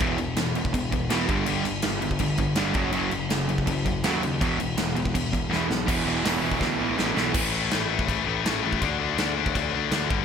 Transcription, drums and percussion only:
0.01 kick
0.18 crash
0.36 snare, crash
0.55 crash
0.65 kick
0.74 kick, crash
0.92 kick, crash
1.10 snare, crash
1.29 kick, crash
1.46 crash
1.65 crash
1.82 snare, crash
2.02 crash
2.11 kick
2.19 kick, crash
2.38 kick, crash
2.55 snare, crash
2.74 kick, crash
2.92 crash
3.11 crash
3.30 snare, crash
3.49 crash
3.58 kick
3.67 kick, crash
3.86 kick, crash
4.04 snare, crash
4.23 crash
4.41 kick, crash
4.60 crash
4.77 snare, crash
4.96 crash
5.05 kick
5.15 kick, crash
5.33 kick, crash
5.53 snare
5.71 snare
5.88 kick, crash
6.25 snare, open hi-hat
6.52 kick
6.61 kick, snare
6.99 snare
7.17 snare
7.34 kick, crash
7.71 snare, crash
7.99 kick
8.08 kick, crash
8.45 snare, crash
8.73 kick
8.82 kick, crash
9.18 snare, crash
9.46 kick
9.55 kick, crash
9.91 snare, crash
10.10 kick

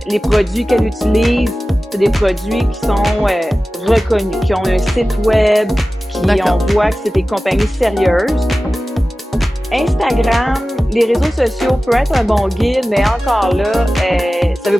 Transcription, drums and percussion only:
0.01 closed hi-hat
0.10 cross-stick, open hi-hat, shaker
0.24 closed hi-hat, shaker
0.33 kick, clap, shaker
0.47 closed hi-hat
0.56 open hi-hat, shaker
0.69 closed hi-hat, shaker
0.77 kick, shaker
0.92 closed hi-hat
1.01 open hi-hat, shaker
1.15 closed hi-hat, shaker
1.24 kick, clap, shaker
1.47 cross-stick, open hi-hat, shaker
1.60 closed hi-hat, shaker
1.69 kick, shaker
1.83 closed hi-hat
1.91 cross-stick, open hi-hat, shaker
2.06 closed hi-hat, shaker
2.13 kick, clap, shaker
2.28 closed hi-hat
2.37 open hi-hat, shaker
2.51 closed hi-hat, shaker
2.60 kick, shaker
2.74 closed hi-hat
2.83 open hi-hat, shaker
2.97 closed hi-hat, shaker
3.06 kick, clap, shaker
3.28 cross-stick, open hi-hat, shaker
3.42 closed hi-hat, shaker
3.51 kick, shaker
3.65 closed hi-hat
3.74 cross-stick, open hi-hat, shaker
3.88 closed hi-hat, shaker
3.96 kick, clap, shaker
4.10 closed hi-hat
4.19 open hi-hat, shaker
4.33 closed hi-hat, shaker
4.42 kick
4.56 closed hi-hat
4.65 open hi-hat, shaker
4.79 closed hi-hat, shaker
4.87 kick, clap, shaker
5.10 cross-stick, open hi-hat, shaker
5.24 closed hi-hat, shaker
5.33 kick, shaker
5.47 closed hi-hat
5.56 cross-stick, open hi-hat, shaker
5.69 closed hi-hat, shaker
5.78 kick, clap, shaker
5.92 closed hi-hat
6.01 open hi-hat, shaker
6.15 closed hi-hat, shaker
6.24 kick
6.37 closed hi-hat
6.46 open hi-hat, shaker
6.60 closed hi-hat, shaker
6.69 kick, clap, shaker
6.92 cross-stick, open hi-hat, shaker
7.05 closed hi-hat, shaker
7.14 kick, shaker
7.28 closed hi-hat
7.37 cross-stick, open hi-hat, shaker
7.51 closed hi-hat, shaker
7.60 kick, clap, shaker
7.74 closed hi-hat
7.83 open hi-hat, shaker
7.97 closed hi-hat, shaker
8.06 kick
8.19 closed hi-hat
8.28 open hi-hat, shaker
8.42 closed hi-hat, shaker
8.51 kick, clap, shaker
8.74 cross-stick, open hi-hat, shaker
8.87 closed hi-hat, shaker
8.96 kick, shaker
9.10 closed hi-hat
9.19 cross-stick, open hi-hat, shaker
9.33 closed hi-hat, shaker
9.42 kick, clap, shaker
9.56 closed hi-hat
9.64 open hi-hat, shaker
9.78 closed hi-hat, shaker
9.87 kick, shaker
10.01 closed hi-hat
10.10 open hi-hat, shaker
10.24 closed hi-hat, shaker
10.33 kick, clap, shaker
10.55 cross-stick, open hi-hat, shaker
10.69 closed hi-hat, shaker
10.78 kick, shaker
10.92 closed hi-hat
11.01 cross-stick, open hi-hat, shaker
11.15 closed hi-hat, shaker
11.24 kick, clap
11.37 closed hi-hat
11.46 open hi-hat, shaker
11.60 clap, closed hi-hat, shaker
11.69 kick, shaker
11.83 closed hi-hat
11.92 open hi-hat, shaker
12.06 closed hi-hat, shaker
12.15 kick, clap, shaker
12.28 closed hi-hat
12.37 kick, cross-stick, open hi-hat, shaker
12.50 closed hi-hat, shaker
12.60 kick, shaker
12.74 closed hi-hat
12.83 cross-stick, open hi-hat, shaker
12.97 closed hi-hat, shaker
13.06 kick, clap, shaker
13.19 closed hi-hat
13.28 open hi-hat, shaker
13.42 closed hi-hat, shaker
13.51 kick, shaker
13.65 closed hi-hat
13.74 open hi-hat, shaker
13.87 closed hi-hat, shaker
13.96 kick, clap
14.19 cross-stick, open hi-hat, shaker
14.33 closed hi-hat, shaker
14.42 kick, shaker
14.56 closed hi-hat
14.65 cross-stick, open hi-hat, shaker

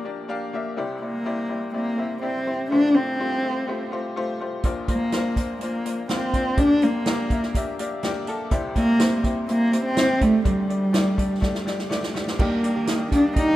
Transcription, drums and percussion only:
4.63 kick, closed hi-hat
4.88 kick, closed hi-hat
5.12 snare, closed hi-hat
5.36 kick, closed hi-hat
5.61 closed hi-hat
5.86 closed hi-hat
6.09 snare, closed hi-hat
6.34 kick, closed hi-hat
6.57 kick, closed hi-hat
6.82 closed hi-hat
7.06 snare, closed hi-hat
7.30 kick, closed hi-hat
7.43 snare
7.55 kick, closed hi-hat
7.79 closed hi-hat
8.03 snare, closed hi-hat
8.27 closed hi-hat
8.51 kick, closed hi-hat
8.76 kick, closed hi-hat
9.00 snare, closed hi-hat
9.24 kick, closed hi-hat
9.49 closed hi-hat
9.73 closed hi-hat
9.97 snare, closed hi-hat
10.21 kick, closed hi-hat
10.45 kick, closed hi-hat
10.70 closed hi-hat
10.94 snare, closed hi-hat
11.18 kick, closed hi-hat
11.42 kick, snare
11.55 snare
11.67 snare
11.79 snare
11.91 snare
12.03 snare
12.15 snare
12.27 snare
12.39 kick, crash
12.64 closed hi-hat
12.87 snare, closed hi-hat
13.12 kick, closed hi-hat
13.36 kick, closed hi-hat

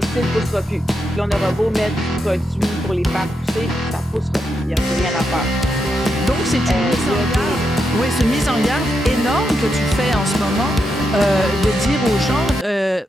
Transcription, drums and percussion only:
0.02 snare, open hi-hat
0.45 open hi-hat
0.88 snare, open hi-hat
1.32 kick, open hi-hat
1.75 snare, open hi-hat
2.18 open hi-hat
2.62 snare, open hi-hat
3.05 kick, open hi-hat
3.48 snare, open hi-hat
3.91 open hi-hat
4.34 snare, open hi-hat
4.77 kick, crash
4.99 kick
5.19 snare, open hi-hat
5.63 kick, open hi-hat
6.05 snare, open hi-hat
6.27 kick, crash
6.70 kick
6.92 snare, open hi-hat
7.34 kick, open hi-hat
7.77 snare, open hi-hat
8.21 kick, open hi-hat
8.42 kick
8.63 snare, open hi-hat
9.06 kick, open hi-hat
9.49 snare, open hi-hat
9.91 kick, open hi-hat
10.13 kick
10.34 snare, open hi-hat
10.77 kick, open hi-hat
11.21 snare, open hi-hat
11.63 kick, crash
11.85 kick
12.06 snare, open hi-hat
12.49 kick, open hi-hat

